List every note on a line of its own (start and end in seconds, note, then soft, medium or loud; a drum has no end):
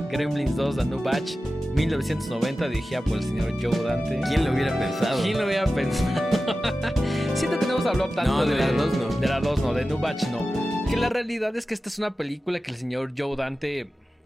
0.00 0.10 G3 soft
0.00 0.10 D4 soft
0.00 0.11 F#4 medium
0.00 0.44 F#4 medium
0.00 0.16 D5 loud
0.00 0.44 F#5 medium
0.14 0.26 D4 medium
0.14 closed hi-hat medium
0.14 low conga medium
0.31 snare soft
0.31 closed hi-hat soft
0.31 high conga soft
0.41 0.47 D#4 medium
0.46 0.75 D2 medium
0.46 1.40 F#3 soft
0.46 1.40 B3 soft
0.46 1.40 C4 soft
0.46 1.41 E4 medium
0.46 1.74 A4 medium
0.46 1.74 A5 medium
0.46 kick medium
0.46 closed hi-hat medium
0.46 muted conga soft
0.66 muted conga soft
0.80 0.95 C2 medium
0.80 kick medium
0.80 closed hi-hat medium
0.80 high conga medium
0.97 1.41 F#4 medium
0.97 closed hi-hat soft
1.12 snare loud
1.12 closed hi-hat medium
1.12 muted conga soft
1.12 high conga medium
1.30 closed hi-hat soft
1.30 muted conga soft
1.44 1.73 F#1 medium
1.44 3.03 A4 medium
1.44 closed hi-hat medium
1.62 closed hi-hat medium
1.76 2.21 G1 loud
1.76 2.70 A3 soft
1.76 2.71 B3 soft
1.76 2.71 E4 medium
1.76 3.04 B4 medium
1.76 3.04 B5 medium
1.76 kick loud
1.76 closed hi-hat medium
1.76 muted conga soft
1.76 low conga medium
1.94 muted conga soft
2.09 closed hi-hat medium
2.26 closed hi-hat soft
2.26 high conga medium
2.41 snare loud
2.41 closed hi-hat loud
2.41 muted conga soft
2.58 muted conga soft
2.58 high conga medium
2.74 kick medium
2.74 closed hi-hat medium
2.74 low conga medium
2.91 snare soft
2.91 closed hi-hat medium
2.91 high conga soft
3.06 3.35 B1 loud
3.06 4.32 A3 medium
3.06 4.32 D4 soft
3.06 4.33 F#4 medium
3.06 4.34 D5 medium
3.06 4.34 D6 medium
3.06 kick medium
3.06 closed hi-hat medium
3.06 muted conga soft
3.24 closed hi-hat soft
3.24 muted conga soft
3.38 3.68 B1 medium
3.38 kick medium
3.38 closed hi-hat medium
3.38 high conga medium
3.58 closed hi-hat soft
3.72 3.91 D5 medium
3.72 snare loud
3.72 closed hi-hat medium
3.72 muted conga soft
3.72 high conga medium
3.89 4.02 A1 medium
3.89 4.24 E5 loud
3.89 muted conga soft
4.04 4.33 D2 medium
4.04 closed hi-hat medium
4.22 4.71 F#5 loud
4.22 closed hi-hat medium
4.36 4.81 E1 loud
4.36 5.32 D3 medium
4.36 4.81 G3 soft
4.36 5.32 B3 medium
4.36 4.81 D4 soft
4.36 4.82 F#4 medium
4.36 5.32 G4 medium
4.36 5.64 E5 medium
4.36 5.64 E6 loud
4.36 kick loud
4.36 closed hi-hat medium
4.36 muted conga soft
4.36 low conga medium
4.55 closed hi-hat soft
4.69 5.37 E5 loud
4.69 closed hi-hat medium
4.85 closed hi-hat soft
4.85 high conga medium
5.01 snare loud
5.01 closed hi-hat medium
5.01 muted conga soft
5.18 muted conga soft
5.18 high conga medium
5.34 5.68 D5 medium
5.34 closed hi-hat medium
5.34 low conga medium
5.51 closed hi-hat medium
5.51 high conga medium
5.66 5.95 D2 loud
5.66 6.62 C3 medium
5.66 6.60 F#3 medium
5.66 6.62 B3 medium
5.66 6.60 B3 soft
5.66 6.60 C4 soft
5.66 6.60 E4 medium
5.66 6.62 F#4 medium
5.66 6.18 B4 medium
5.66 6.94 D5 medium
5.66 6.94 D6 medium
5.66 kick medium
5.66 closed hi-hat medium
5.66 muted conga soft
5.84 closed hi-hat soft
5.99 6.14 B1 loud
5.99 kick medium
5.99 closed hi-hat medium
5.99 high conga medium
6.17 6.61 D5 loud
6.17 closed hi-hat soft
6.32 snare loud
6.32 closed hi-hat medium
6.32 muted conga soft
6.32 high conga medium
6.49 muted conga soft
6.64 6.92 F#1 medium
6.64 6.95 C5 medium
6.64 closed hi-hat medium
6.82 closed hi-hat medium
6.96 7.40 G1 loud
6.96 7.92 E3 medium
6.96 7.41 A3 medium
6.96 7.41 B3 soft
6.96 7.92 D4 medium
6.96 7.42 E4 medium
6.96 7.92 G4 medium
6.96 7.30 B4 medium
6.96 8.24 D5 medium
6.96 8.24 D6 loud
6.96 kick loud
6.96 closed hi-hat medium
6.96 muted conga soft
6.96 low conga medium
7.14 closed hi-hat soft
7.14 muted conga soft
7.29 7.45 C5 medium
7.29 closed hi-hat medium
7.45 8.08 B4 medium
7.45 closed hi-hat soft
7.45 high conga medium
7.61 snare loud
7.61 closed hi-hat loud
7.61 muted conga soft
7.78 closed hi-hat soft
7.78 muted conga soft
7.78 high conga medium
7.94 kick medium
7.94 closed hi-hat medium
7.94 low conga medium
8.11 closed hi-hat soft
8.11 high conga medium
8.25 8.55 C#2 loud
8.25 9.22 F3 medium
8.25 9.19 G#3 medium
8.25 9.20 B3 soft
8.25 9.22 C#4 medium
8.25 9.20 F4 medium
8.25 9.22 G#4 medium
8.25 9.54 C#5 medium
8.25 9.54 C#6 medium
8.25 kick medium
8.25 snare soft
8.25 muted conga soft
8.45 snare medium
8.45 muted conga soft
8.59 8.87 C#2 medium
8.59 snare medium
8.59 high conga medium
8.77 snare medium
8.92 snare medium
8.92 high conga medium
9.09 9.22 B1 medium
9.09 snare medium
9.09 muted conga soft
9.24 9.53 F1 medium
9.24 snare loud
9.24 low conga medium
9.43 snare loud
9.56 10.01 F#1 loud
9.56 10.28 F#3 medium
9.56 10.28 A3 medium
9.56 10.84 C#4 medium
9.56 10.28 C#4 medium
9.56 10.28 E4 medium
9.56 10.28 G#4 medium
9.56 10.84 A4 medium
9.56 9.87 E5 medium
9.56 10.84 F#5 medium
9.56 kick loud
9.56 closed hi-hat medium
9.56 low conga medium
9.75 muted conga soft
9.89 10.21 F#5 medium
9.89 closed hi-hat medium
10.06 closed hi-hat soft
10.06 high conga medium
10.22 10.55 A5 medium
10.22 snare loud
10.22 closed hi-hat medium
10.22 muted conga soft
10.39 10.52 F#3 medium
10.39 10.52 A3 medium
10.39 10.53 C#4 medium
10.39 10.52 E4 medium
10.39 10.53 G#4 medium
10.39 muted conga soft
10.39 high conga medium
10.54 10.85 F#3 medium
10.54 10.86 A3 medium
10.54 10.85 C#4 medium
10.54 10.85 E4 medium
10.54 10.87 A4 medium
10.54 10.86 A5 loud
10.54 closed hi-hat medium
10.54 low conga medium
10.71 closed hi-hat soft
10.71 high conga soft
10.86 11.10 E1 medium
10.86 11.10 F#3 medium
10.86 11.10 C#4 medium
10.86 11.10 D4 medium
10.86 11.10 E4 medium
10.86 10.94 F#4 medium
10.86 11.10 C#5 medium
10.86 11.10 G#5 medium
10.86 11.10 B5 medium
10.86 kick medium
10.86 closed hi-hat medium
10.86 muted conga soft
10.93 11.10 G#4 medium
11.06 muted conga soft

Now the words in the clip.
Gremlins 2, The New Batch, 1990, dirigida por el señor Joe Dante. ¿Quién lo hubiera pensado? ¿Quién lo hubiera pensado? Siento que no hemos hablado tanto No, de la dos no. De la 2 no, de New Batch no. Que la realidad es que esta es una película que el señor Joe Dante